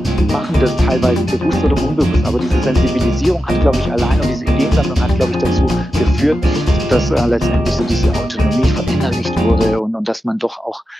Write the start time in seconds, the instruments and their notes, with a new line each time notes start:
0.05 fingered electric bass C2, clean electric guitar G#3 C4 F4, snare, closed hi-hat, shekere
0.18 fingered electric bass G#2, clean electric guitar F3, kick, closed hi-hat, claves, shekere
0.29 clean electric guitar D#3, tonewheel organ G#3 D#4 G4, closed hi-hat, high conga, shekere
0.42 snare
0.54 clean electric guitar D3 D#3 G#3 C4 F4, tonewheel organ G#3 D#4 G4, kick, closed hi-hat, high conga, low conga, claves, shekere
0.66 closed hi-hat, shekere
0.78 fingered electric bass A#1, clean electric guitar F3 G#3 D4, muted clean electric guitar stroke, kick, closed hi-hat, shekere
0.90 clean electric guitar F3 G#3 D4 F4, high conga, claves, shekere
1.02 fingered electric bass F2, clean electric guitar F3 G#3 D4 F4, closed hi-hat, high conga, shekere
1.15 clean electric guitar G3, closed hi-hat, shekere
1.27 tonewheel organ D4 G#4, closed hi-hat, claves, shekere
1.41 clean electric guitar F3, tonewheel organ C4 D4 G#4
1.52 fingered electric bass F2, clean electric guitar F3 G3 G#3 D4 F4, closed hi-hat, high conga, low conga, shekere
1.66 kick
1.76 fingered electric bass A#1, clean electric guitar F3, closed hi-hat, high conga, claves, shekere
1.90 high conga
2.00 fingered electric bass F2, clean electric guitar D#3 F3 G#3, closed hi-hat, shekere
2.04 clean electric guitar D4 F4
2.13 fingered electric bass D2, clean electric guitar F3, kick, claves, shekere
2.25 closed hi-hat, high conga, shekere
2.39 clean electric guitar F3, snare
2.50 clean electric guitar F3 G#3 D4 F4, tonewheel organ C4 D4 G#4, kick, closed hi-hat, low conga, claves, shekere
2.62 clean electric guitar D3 G#3 D4 F4, shekere
2.75 fingered electric bass F1, clean electric guitar D#3 F3 G#3 C4 F4, tonewheel organ G#3 D#4 G4, kick, closed hi-hat, low conga, shekere
2.87 muted fingered electric bass stroke, high conga, claves, shekere
2.99 fingered electric bass C2, clean electric guitar D#3 G#3 C4 F4, closed hi-hat, high conga, low conga, shekere
3.12 shekere
3.24 muted clean electric guitar stroke, closed hi-hat, claves, shekere
3.48 fingered electric bass C2, clean electric guitar D#3 F3 G#3 C4 F4, tonewheel organ G#3 D#4 G4, closed hi-hat, high conga, low conga, shekere
3.61 clean electric guitar D#3, kick
3.73 fingered electric bass F1, snare, closed hi-hat, high conga, claves, shekere
3.85 clean electric guitar F3, high conga
3.98 fingered electric bass C2, clean electric guitar D#3 G#3 C4 F4, snare, closed hi-hat, shekere
4.10 fingered electric bass G#1, clean electric guitar F3, kick, snare, closed hi-hat, claves, shekere
4.21 clean electric guitar D#3, tonewheel organ G#3 D#4 F4, closed hi-hat, high conga, shekere
4.46 clean electric guitar D3 G#3 C4 F4, tonewheel organ G#3 D#4 G4, muted clean electric guitar stroke, kick, closed hi-hat, high conga, low conga, claves, shekere
4.60 clean electric guitar G#3 C4 F4, snare, closed hi-hat, shekere
4.72 fingered electric bass A#1, clean electric guitar D3 F3 G#3 D4 F4, kick, closed hi-hat, shekere
4.83 clean electric guitar F3, muted fingered electric bass stroke, claves, shekere
4.96 fingered electric bass F2, clean electric guitar F3 G#3 D4 F4, kick, closed hi-hat, high conga, shekere
5.09 clean electric guitar G3, kick, closed hi-hat, shekere
5.20 tonewheel organ D4 G#4, snare, closed hi-hat, claves, shekere
5.33 clean electric guitar F3, tonewheel organ C4 D4 G#4
5.44 fingered electric bass F2, clean electric guitar F3 G#3 D4 F4, muted clean electric guitar stroke, closed hi-hat, high conga, low conga, shekere
5.58 kick
5.68 fingered electric bass A#1, clean electric guitar F3, closed hi-hat, high conga, claves, shekere
5.93 fingered electric bass F2, clean electric guitar D#3 F3 G#3 D4 F4, tonewheel organ G#5, snare, closed hi-hat, shekere
6.06 fingered electric bass D2, clean electric guitar F3, kick, claves, shekere
6.17 tonewheel organ F5, closed hi-hat, high conga, shekere
6.32 clean electric guitar F3
6.42 clean electric guitar F3 G#3 D4 F4, tonewheel organ C4 D4 G#4 D5, kick, closed hi-hat, low conga, claves, shekere
6.54 clean electric guitar D3 G#3 D4 F4, snare, shekere
6.67 fingered electric bass F1, clean electric guitar D#3 F3 G#3 C4 F4, tonewheel organ G#3 D#4 G4, kick, closed hi-hat, shekere
6.79 clean electric guitar G#3 C4 F4, muted fingered electric bass stroke, claves, shekere
6.91 fingered electric bass C2, clean electric guitar D3 D#3 G#3 C4 F4, closed hi-hat, high conga, shekere
7.05 shekere
7.17 clean electric guitar D#3, closed hi-hat, claves, shekere
7.29 high conga
7.41 fingered electric bass C2, clean electric guitar D#3 F3 G#3 C4 F4, tonewheel organ G#3 D#4 G4, closed hi-hat, high conga, low conga, shekere
7.54 clean electric guitar D#3, kick
7.65 fingered electric bass F1, closed hi-hat, high conga, claves, shekere
7.79 clean electric guitar F3, snare, high conga
7.89 fingered electric bass C2, clean electric guitar D#3 G#3 C4 F4, closed hi-hat, shekere
8.03 fingered electric bass G#1, clean electric guitar F3, kick, snare, closed hi-hat, claves, shekere
8.13 tonewheel organ G#3 D#4 G4, muted clean electric guitar stroke, closed hi-hat, high conga, shekere
8.37 clean electric guitar D3 G#3 C4, tonewheel organ G#3 D#4 G4, muted clean electric guitar stroke, kick, closed hi-hat, low conga, claves, shekere
8.52 closed hi-hat, shekere
8.63 fingered electric bass A#1, clean electric guitar D3 G#3 D4 F4, kick, closed hi-hat, low conga, shekere
8.75 clean electric guitar F3 D4 F4, muted fingered electric bass stroke, claves, shekere
8.87 fingered electric bass F2, clean electric guitar G#3 D4 F4, closed hi-hat, high conga, shekere
9.00 clean electric guitar G3, closed hi-hat, shekere
9.11 tonewheel organ D4 G#4, closed hi-hat, claves, shekere
9.25 clean electric guitar F3, tonewheel organ C4 D4 G#4
9.36 fingered electric bass F2, clean electric guitar G3 G#3 D4 F4, closed hi-hat, high conga, low conga, shekere
9.50 kick
9.61 fingered electric bass A#1, clean electric guitar F3, closed hi-hat, high conga, claves, shekere